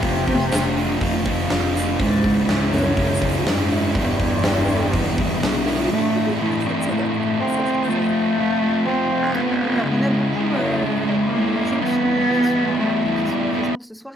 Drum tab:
HH |oooooooo|oooooooo|oooooooo|--------|
SD |--o---o-|--o---o-|--o---o-|--------|
BD |oo--oo--|oo--oo--|oo--oo--|--------|

HH |--------|--------|--------|
SD |--------|--------|--------|
BD |--------|--------|--------|